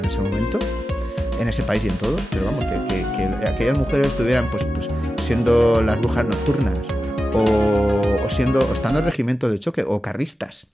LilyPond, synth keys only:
\new Staff \with { instrumentName = "Synth keys" } { \time 4/4 \key aes \mixolydian \tempo 4 = 105 <bes des' f' bes'>8 <bes des' f' bes'>16 <bes des' f' bes'>4. r4. r16 | <aes c' ees' ges'>8 <aes c' ees' ges'>16 <aes c' ees' ges'>4. r4. r16 | <bes des' ees' ges'>4~ <bes des' ees' ges'>16 r16 <bes des' ees' ges'>8 r16 <bes des' ees' ges'>4~ <bes des' ees' ges'>16 r8 | <aes des' f' aes'>8 <aes des' f' aes'>16 <aes des' f' aes'>4. r4. r16 | }